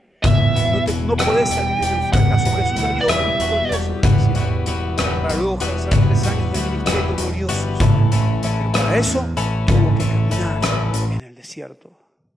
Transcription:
0.23 0.45 E1 medium
0.23 2.14 E2 medium
0.23 0.83 E5 medium
0.23 kick medium
0.23 closed hi-hat medium
0.56 0.76 E1 medium
0.56 2.14 B2 medium
0.56 closed hi-hat medium
0.87 1.28 E1 medium
0.87 2.45 E3 medium
0.87 closed hi-hat medium
1.19 1.81 G3 medium
1.19 2.10 G5 medium
1.19 cross-stick medium
1.19 closed hi-hat medium
1.49 1.70 E1 medium
1.49 closed hi-hat medium
1.81 2.02 E1 medium
1.81 3.08 G3 medium
1.81 closed hi-hat medium
2.13 2.34 E1 medium
2.13 3.72 E2 medium
2.13 3.04 F#5 medium
2.13 kick loud
2.13 closed hi-hat medium
2.44 2.65 E1 medium
2.44 4.03 B2 medium
2.44 closed hi-hat medium
2.76 2.97 D2 medium
2.76 4.02 E3 medium
2.76 closed hi-hat medium
3.01 3.08 D5 medium
3.07 3.28 E1 medium
3.07 3.71 G3 medium
3.07 3.75 E5 medium
3.07 cross-stick medium
3.07 closed hi-hat medium
3.40 3.60 E1 medium
3.40 4.04 F#4 medium
3.40 closed hi-hat medium
3.71 3.91 E1 medium
3.71 4.03 G3 medium
3.71 closed hi-hat medium
4.03 4.30 E1 medium
4.03 4.35 E3 medium
4.03 4.35 G3 medium
4.03 4.35 B3 medium
4.03 4.35 F#4 medium
4.03 kick loud
4.03 closed hi-hat medium
4.35 4.62 E1 medium
4.35 4.66 E3 medium
4.35 4.66 G3 medium
4.35 4.66 B3 medium
4.35 4.67 F#4 medium
4.35 closed hi-hat medium
4.66 4.94 E1 medium
4.66 4.98 E3 medium
4.66 4.98 G3 medium
4.66 4.98 B3 medium
4.66 4.97 F#4 medium
4.66 closed hi-hat medium
4.98 5.26 E1 medium
4.98 5.40 E3 medium
4.98 5.39 G3 medium
4.98 5.39 B3 medium
4.98 5.39 F#4 medium
4.98 cross-stick medium
4.98 closed hi-hat medium
5.29 5.57 B1 medium
5.29 closed hi-hat medium
5.60 5.88 E1 medium
5.60 5.91 E3 medium
5.60 5.91 G3 medium
5.60 5.92 B3 medium
5.60 5.92 F#4 medium
5.60 closed hi-hat medium
5.91 6.19 E1 medium
5.91 6.23 E3 medium
5.91 6.24 G3 medium
5.91 6.23 B3 medium
5.91 6.23 F#4 medium
5.91 kick loud
5.91 closed hi-hat medium
6.23 6.51 E1 medium
6.23 6.54 E3 medium
6.23 6.54 G3 medium
6.23 6.55 B3 medium
6.23 6.55 F#4 medium
6.23 closed hi-hat medium
6.54 6.82 D2 medium
6.54 6.87 E3 medium
6.54 6.86 G3 medium
6.54 6.86 B3 medium
6.54 6.85 F#4 medium
6.54 closed hi-hat medium
6.86 7.13 E1 medium
6.86 7.28 E3 medium
6.86 7.28 G3 medium
6.86 7.28 B3 medium
6.86 7.27 F#4 medium
6.86 cross-stick loud
6.86 closed hi-hat medium
7.18 7.45 E1 medium
7.18 closed hi-hat medium
7.49 7.76 G1 medium
7.49 7.79 E3 medium
7.49 7.81 G3 medium
7.49 7.81 B3 medium
7.49 7.80 F#4 medium
7.49 closed hi-hat medium
7.80 8.07 A1 medium
7.80 8.12 E3 medium
7.80 8.12 A3 medium
7.80 8.11 C#4 medium
7.80 8.11 E4 medium
7.80 kick loud
7.80 closed hi-hat medium
8.12 8.39 A1 medium
8.12 8.42 E3 medium
8.12 8.43 A3 medium
8.12 8.43 C#4 medium
8.12 8.43 E4 medium
8.12 closed hi-hat medium
8.43 8.71 A1 medium
8.43 8.74 E3 medium
8.43 8.74 A3 medium
8.43 8.73 C#4 medium
8.43 8.72 E4 medium
8.43 closed hi-hat medium
8.74 9.02 A1 medium
8.74 9.15 E3 medium
8.74 9.15 A3 medium
8.74 9.15 C#4 medium
8.74 9.15 E4 medium
8.74 cross-stick medium
8.74 closed hi-hat medium
9.06 9.33 E2 medium
9.06 closed hi-hat medium
9.37 9.64 A1 medium
9.37 9.67 E3 medium
9.37 9.67 A3 medium
9.37 9.67 C#4 medium
9.37 9.68 E4 medium
9.37 closed hi-hat medium
9.68 9.95 A1 medium
9.68 9.99 E3 medium
9.68 9.99 A3 medium
9.68 9.98 C#4 medium
9.68 9.98 E4 medium
9.68 kick loud
9.68 closed hi-hat medium
9.99 10.26 A1 medium
9.99 10.30 E3 medium
9.99 10.30 A3 medium
9.99 10.31 C#4 medium
9.99 10.31 E4 medium
9.99 closed hi-hat medium
10.31 10.58 G1 medium
10.31 10.62 E3 medium
10.31 10.62 A3 medium
10.31 10.61 C#4 medium
10.31 10.61 E4 medium
10.31 closed hi-hat medium
10.61 10.89 A1 medium
10.61 11.03 E3 medium
10.61 11.03 A3 medium
10.61 11.03 C#4 medium
10.61 11.03 E4 medium
10.61 cross-stick loud
10.61 closed hi-hat medium
10.93 11.20 A1 medium
10.93 closed hi-hat medium

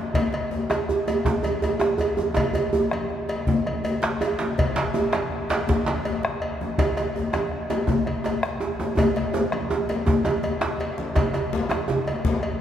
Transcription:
0.14 bombo low loud
0.14 cowbell medium
0.14 djembe bass medium
0.14 low conga medium
0.33 cowbell soft
0.33 djembe slap soft
0.51 djembe tone medium
0.70 bombo rim medium
0.70 cowbell soft
0.70 djembe tone loud
0.70 high conga medium
0.88 bombo rim soft
0.88 djembe bass medium
1.08 cowbell soft
1.08 djembe slap medium
1.08 djembe tone medium
1.08 djembe bass medium
1.25 bombo rim soft
1.25 bombo low medium
1.25 djembe tone loud
1.25 high conga soft
1.25 djembe bass medium
1.25 low conga medium
1.43 cowbell soft
1.43 high conga medium
1.43 djembe bass medium
1.62 cowbell soft
1.62 djembe tone medium
1.62 djembe bass medium
1.80 bombo rim medium
1.80 djembe slap medium
1.80 djembe tone loud
1.80 high conga soft
1.98 cowbell soft
1.98 djembe bass medium
2.17 bombo rim soft
2.17 djembe tone medium
2.17 high conga medium
2.17 djembe bass medium
2.34 bombo low medium
2.34 cowbell medium
2.34 djembe slap soft
2.34 djembe tone loud
2.34 djembe bass medium
2.34 low conga medium
2.53 cowbell soft
2.53 djembe slap medium
2.53 djembe bass medium
2.73 djembe tone medium
2.73 djembe bass medium
2.91 bombo rim medium
2.91 cowbell soft
2.91 high conga medium
3.10 bombo rim soft
3.10 djembe slap soft
3.29 cowbell soft
3.29 djembe slap medium
3.29 high conga soft
3.47 bombo low medium
3.47 djembe bass medium
3.47 low conga medium
3.66 bombo rim soft
3.66 cowbell soft
3.66 high conga medium
3.84 cowbell soft
3.84 djembe tone medium
4.02 bombo rim medium
4.02 djembe slap medium
4.21 cowbell medium
4.21 djembe tone medium
4.21 high conga soft
4.39 djembe slap medium
4.39 djembe tone medium
4.39 high conga medium
4.58 bombo low loud
4.58 cowbell medium
4.58 djembe slap soft
4.58 djembe bass medium
4.58 low conga medium
4.76 cowbell soft
4.76 djembe slap medium
4.76 djembe slap loud
4.94 djembe tone medium
5.13 bombo rim medium
5.13 cowbell medium
5.13 djembe slap medium
5.13 high conga medium
5.31 bombo rim soft
5.31 djembe slap soft
5.49 cowbell soft
5.49 djembe slap medium
5.49 djembe slap loud
5.49 djembe tone medium
5.49 high conga soft
5.68 bombo low loud
5.68 djembe tone medium
5.68 djembe bass medium
5.68 low conga medium
5.86 bombo rim soft
5.86 cowbell soft
5.86 djembe slap medium
5.86 high conga medium
6.05 cowbell soft
6.05 djembe tone medium
6.23 bombo rim medium
6.23 djembe slap medium
6.42 cowbell medium
6.61 djembe tone medium
6.61 high conga medium
6.78 bombo low loud
6.78 cowbell medium
6.78 djembe slap soft
6.78 djembe tone medium
6.78 djembe bass medium
6.78 low conga medium
6.97 cowbell soft
6.97 djembe slap medium
6.97 djembe tone medium
7.16 djembe tone medium
7.33 bombo rim medium
7.33 cowbell soft
7.33 djembe tone medium
7.33 high conga medium
7.51 bombo rim soft
7.51 djembe slap soft
7.70 cowbell soft
7.70 djembe slap medium
7.70 djembe tone medium
7.70 high conga soft
7.87 bombo low medium
7.87 djembe tone medium
7.87 djembe bass medium
7.87 low conga medium
8.06 bombo rim soft
8.06 cowbell soft
8.06 high conga medium
8.24 cowbell soft
8.24 djembe tone medium
8.43 bombo rim medium
8.43 djembe slap medium
8.60 djembe tone medium
8.60 high conga soft
8.80 djembe tone medium
8.80 high conga medium
8.80 djembe tone medium
8.97 bombo low loud
8.97 cowbell medium
8.97 djembe tone loud
8.97 low conga medium
8.97 djembe bass medium
9.16 bombo rim soft
9.16 cowbell soft
9.16 djembe slap medium
9.34 djembe slap soft
9.34 djembe tone medium
9.34 djembe tone loud
9.34 high conga soft
9.52 bombo rim medium
9.52 cowbell soft
9.52 high conga medium
9.70 djembe tone loud
9.89 cowbell soft
9.89 djembe slap medium
9.89 djembe tone medium
10.06 bombo low medium
10.06 djembe tone loud
10.06 djembe bass medium
10.06 low conga medium
10.25 bombo rim soft
10.25 cowbell soft
10.25 djembe tone loud
10.25 high conga medium
10.43 cowbell soft
10.43 djembe slap soft
10.43 djembe tone medium
10.43 high conga soft
10.61 bombo rim medium
10.61 djembe slap medium
10.61 djembe bass soft
10.80 cowbell soft
10.80 djembe slap medium
10.98 bombo rim soft
10.98 djembe slap medium
10.98 high conga medium
11.15 bombo rim soft
11.15 bombo low medium
11.15 cowbell medium
11.15 djembe slap soft
11.15 djembe tone loud
11.15 djembe bass medium
11.15 low conga medium
11.34 cowbell soft
11.34 djembe slap soft
11.34 djembe tone medium
11.53 djembe slap medium
11.53 djembe tone medium
11.53 high conga soft
11.69 bombo rim medium
11.69 cowbell soft
11.69 djembe tone loud
11.69 high conga medium
11.88 bombo rim soft
11.88 djembe tone medium
11.88 low conga medium
12.07 cowbell soft
12.07 djembe tone medium
12.25 bombo low loud
12.25 djembe slap medium
12.25 djembe bass medium
12.43 cowbell soft
12.43 djembe slap soft
12.43 high conga medium

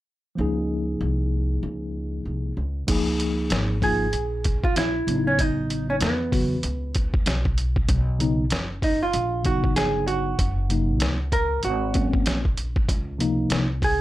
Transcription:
0.35 0.98 C#2 medium
0.35 2.52 F3 medium
0.35 2.53 A#3 medium
0.35 2.54 D#4 medium
0.41 2.54 G#4 medium
1.01 1.60 C2 medium
1.63 2.22 C#2 medium
2.25 2.55 C2 medium
2.57 2.87 C#2 medium
2.87 3.48 C#2 medium
2.87 3.76 F3 medium
2.87 3.77 A#3 medium
2.87 3.77 D#4 medium
2.87 3.78 G#4 medium
2.87 kick loud
2.87 closed hi-hat medium
2.87 crash medium
3.20 closed hi-hat medium
3.50 4.10 G#1 medium
3.50 snare loud
3.50 closed hi-hat medium
3.81 4.05 F3 medium
3.81 4.06 A#3 medium
3.81 4.06 D#4 medium
3.81 4.06 F4 medium
3.81 4.66 G#4 medium
3.81 kick medium
3.81 open hi-hat soft
4.13 4.73 A#1 medium
4.13 closed hi-hat medium
4.44 kick medium
4.44 closed hi-hat medium
4.64 4.76 F4 medium
4.64 kick loud
4.76 5.06 A#1 medium
4.76 5.27 E4 medium
4.76 snare loud
4.76 closed hi-hat medium
5.07 5.97 A1 medium
5.07 6.08 C#3 medium
5.07 6.08 F#3 medium
5.07 6.09 B3 medium
5.07 5.16 D4 medium
5.07 closed hi-hat medium
5.16 6.13 D#4 medium
5.27 5.40 C#4 medium
5.39 5.89 D#4 medium
5.39 kick loud
5.39 closed hi-hat medium
5.70 closed hi-hat medium
5.90 5.95 C#4 medium
6.01 6.60 E2 medium
6.01 7.23 B3 medium
6.01 snare loud
6.01 closed hi-hat medium
6.31 6.55 C#3 medium
6.31 6.56 F#3 medium
6.31 6.56 B3 medium
6.31 6.57 F#4 medium
6.31 kick medium
6.31 open hi-hat soft
6.63 7.23 C#2 medium
6.63 closed hi-hat medium
6.95 kick medium
6.95 closed hi-hat medium
7.14 kick medium
7.26 7.85 B1 medium
7.26 snare loud
7.26 closed hi-hat medium
7.45 kick medium
7.58 closed hi-hat medium
7.76 kick medium
7.89 8.48 B1 loud
7.89 kick loud
7.89 closed hi-hat medium
8.19 8.43 C#3 medium
8.19 8.43 F#3 medium
8.19 8.44 B3 medium
8.19 8.44 D#4 medium
8.19 closed hi-hat medium
8.50 9.10 F#1 medium
8.50 snare loud
8.50 closed hi-hat medium
8.82 9.00 D#4 medium
8.82 kick medium
8.82 open hi-hat soft
9.03 9.46 F4 medium
9.13 9.73 A#1 medium
9.13 closed hi-hat medium
9.44 10.33 C#3 medium
9.44 10.33 F#3 medium
9.44 10.34 B3 medium
9.44 10.34 D#4 medium
9.44 9.74 F#4 medium
9.44 kick medium
9.44 closed hi-hat medium
9.64 kick medium
9.76 10.36 G1 medium
9.76 10.07 G#4 medium
9.76 snare loud
9.76 closed hi-hat medium
10.07 11.32 F#4 medium
10.07 closed hi-hat medium
10.39 11.01 F#1 loud
10.39 kick medium
10.39 closed hi-hat medium
10.69 11.15 C3 medium
10.69 11.16 F#3 medium
10.69 11.16 A#3 medium
10.69 11.17 D#4 medium
10.69 closed hi-hat medium
11.00 11.60 C#2 medium
11.00 snare loud
11.00 closed hi-hat medium
11.32 11.64 A#4 medium
11.32 kick medium
11.32 closed hi-hat medium
11.63 12.23 G#1 medium
11.63 12.23 F#4 medium
11.63 closed hi-hat medium
11.94 12.40 F#3 medium
11.94 12.41 A#3 medium
11.94 12.40 C4 medium
11.94 12.41 C#4 medium
11.94 kick medium
11.94 closed hi-hat medium
12.13 kick medium
12.26 12.85 A#1 medium
12.26 snare loud
12.26 closed hi-hat medium
12.45 kick medium
12.57 closed hi-hat medium
12.76 kick medium
12.89 13.48 C#2 loud
12.89 kick loud
12.89 closed hi-hat medium
13.18 13.65 C3 medium
13.18 13.65 F3 medium
13.18 13.66 A#3 medium
13.18 13.66 D#4 medium
13.18 closed hi-hat medium
13.50 14.01 C2 medium
13.50 snare loud
13.50 closed hi-hat medium
13.82 14.01 G#4 medium
13.82 kick medium
13.82 open hi-hat soft

